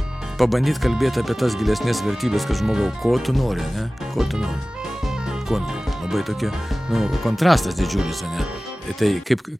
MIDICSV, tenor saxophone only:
0, 0, Header, 1, 2, 480
1, 0, Start_track
1, 0, Tempo, 420463
1, 467, Time_signature, 4, 2, 24, 8
1, 10545, End_track
2, 0, Start_track
2, 0, Title_t, "Tenor saxophone"
2, 0, Program_c, 0, 66
2, 0, Note_on_c, 0, 63, 81
2, 472, Note_off_c, 0, 63, 0
2, 931, Note_on_c, 0, 65, 108
2, 1427, Note_on_c, 0, 67, 108
2, 1444, Note_off_c, 0, 65, 0
2, 1911, Note_on_c, 0, 65, 113
2, 1928, Note_off_c, 0, 67, 0
2, 2387, Note_on_c, 0, 63, 106
2, 2405, Note_off_c, 0, 65, 0
2, 2663, Note_on_c, 0, 61, 108
2, 2680, Note_off_c, 0, 63, 0
2, 3351, Note_off_c, 0, 61, 0
2, 3360, Note_on_c, 0, 65, 88
2, 3604, Note_off_c, 0, 65, 0
2, 4795, Note_on_c, 0, 67, 104
2, 4865, Note_off_c, 0, 67, 0
2, 4951, Note_on_c, 0, 68, 104
2, 5096, Note_on_c, 0, 70, 98
2, 5113, Note_off_c, 0, 68, 0
2, 5418, Note_on_c, 0, 72, 116
2, 5436, Note_off_c, 0, 70, 0
2, 5575, Note_on_c, 0, 73, 100
2, 5592, Note_off_c, 0, 72, 0
2, 5744, Note_on_c, 0, 72, 117
2, 5761, Note_off_c, 0, 73, 0
2, 5907, Note_on_c, 0, 70, 106
2, 5924, Note_off_c, 0, 72, 0
2, 6066, Note_on_c, 0, 68, 95
2, 6083, Note_off_c, 0, 70, 0
2, 6220, Note_off_c, 0, 68, 0
2, 6227, Note_on_c, 0, 67, 109
2, 6386, Note_on_c, 0, 65, 98
2, 6403, Note_off_c, 0, 67, 0
2, 6549, Note_on_c, 0, 63, 99
2, 6566, Note_off_c, 0, 65, 0
2, 6708, Note_on_c, 0, 65, 99
2, 6726, Note_off_c, 0, 63, 0
2, 6866, Note_on_c, 0, 63, 94
2, 6883, Note_off_c, 0, 65, 0
2, 7024, Note_on_c, 0, 61, 87
2, 7041, Note_off_c, 0, 63, 0
2, 7177, Note_on_c, 0, 60, 94
2, 7194, Note_off_c, 0, 61, 0
2, 7338, Note_on_c, 0, 63, 93
2, 7356, Note_off_c, 0, 60, 0
2, 7499, Note_on_c, 0, 70, 99
2, 7516, Note_off_c, 0, 63, 0
2, 8713, Note_off_c, 0, 70, 0
2, 9117, Note_on_c, 0, 67, 94
2, 9391, Note_on_c, 0, 65, 84
2, 9408, Note_off_c, 0, 67, 0
2, 9599, Note_on_c, 0, 67, 91
2, 9616, Note_off_c, 0, 65, 0
2, 10073, Note_off_c, 0, 67, 0
2, 10545, End_track
0, 0, End_of_file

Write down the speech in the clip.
pabandyti kalbėti apie tas gilesnės vertybės, kad žmogau, ko tu nori, ne? Ko tu nori? Ko nori. Labai tokia, nu, kontrastas didžiulis, ne? Tai kaip